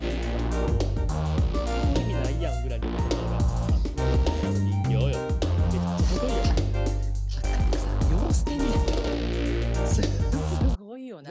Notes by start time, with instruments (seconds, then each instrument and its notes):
Already playing: detuned saw bass A#1
0.10 open hi-hat
0.23 open hi-hat
0.39 snare, open hi-hat
0.51 horn section D4 D#4 G4 A#4, open hi-hat
0.68 fm bass G1, kick, open hi-hat
0.80 snare, open hi-hat
0.97 horn section D4 D#4 G4 A#4, kick, open hi-hat
1.09 detuned saw bass D#2, open hi-hat
1.26 open hi-hat
1.38 detuned saw bass A#1, kick, open hi-hat
1.54 harmonica D5, snare, open hi-hat
1.66 horn section C4 D4 F4 A#4, harmonica F5, open hi-hat
1.83 kick, open hi-hat
1.95 fm bass A#1, harmonica A#5, snare, open hi-hat
2.12 horn section C4 D4 F4 C5, open hi-hat
2.24 snare, open hi-hat
2.41 harmonica F5, open hi-hat
2.43 open hi-hat
2.47 open hi-hat
2.49 open hi-hat
2.51 open hi-hat
2.53 open hi-hat
2.70 open hi-hat
2.82 detuned saw bass A#1
2.98 harmonica A#5, kick, open hi-hat
3.11 harmonica A#5, snare, open hi-hat
3.27 open hi-hat
3.40 kick, open hi-hat
3.48 open hi-hat
3.56 open hi-hat
3.63 open hi-hat
3.69 kick, open hi-hat
3.85 snare, open hi-hat
3.97 detuned saw bass C2, horn section C4 D#4 G4 A#4, open hi-hat
4.14 kick, open hi-hat
4.26 detuned saw bass D#2, harmonica A#5, snare, open hi-hat
4.32 open hi-hat
4.36 open hi-hat
4.43 fm bass G2, horn section C4 D#4 G4 A#4, open hi-hat
4.46 open hi-hat
4.51 open hi-hat
4.55 open hi-hat
4.72 harmonica G5, open hi-hat
4.84 fm bass C2, harmonica G5, open hi-hat
5.01 snare, open hi-hat
5.13 horn section C4 D#4 G4 A#4, open hi-hat
5.29 kick, open hi-hat
5.42 detuned saw bass F2, snare, open hi-hat
5.58 horn section C4 D#4 G4 A#4, kick, open hi-hat
5.71 open hi-hat
5.87 open hi-hat
5.99 detuned saw bass G1, kick, open hi-hat
6.16 harmonica D5, snare, open hi-hat
6.28 horn section D4 F4 G4 A#4, harmonica F5, open hi-hat
6.45 kick, open hi-hat
6.57 fm bass G1, snare, open hi-hat
6.73 horn section D4 F4 G4 C5, open hi-hat
6.86 snare, open hi-hat
7.03 open hi-hat
7.15 open hi-hat
7.31 open hi-hat
7.43 detuned saw bass G1, harmonica G5, open hi-hat
7.60 harmonica G5, kick, open hi-hat
7.73 snare, open hi-hat
7.89 open hi-hat
8.01 kick, open hi-hat
8.18 open hi-hat
8.30 kick, open hi-hat
8.46 harmonica A#5, snare, open hi-hat
8.59 detuned saw bass D#1, horn section D4 D#4 G4 A#4, harmonica A#5, open hi-hat
8.69 open hi-hat
8.75 harmonica A#5, kick, open hi-hat
8.78 open hi-hat
8.88 detuned saw bass G1, snare, open hi-hat
8.93 snare
8.97 snare
9.04 detuned saw bass A#1, horn section D4 D#4 G4 A#4, snare, open hi-hat
9.07 snare
9.13 snare
9.33 open hi-hat
9.46 open hi-hat
9.62 snare, open hi-hat
9.74 horn section D4 D#4 G4 A#4, open hi-hat
9.91 fm bass G1, kick, open hi-hat
10.03 snare, open hi-hat
10.20 horn section D4 D#4 G4 A#4, kick, open hi-hat
10.32 detuned saw bass D#2, open hi-hat
10.48 open hi-hat
10.61 detuned saw bass A#1, kick
10.69 open hi-hat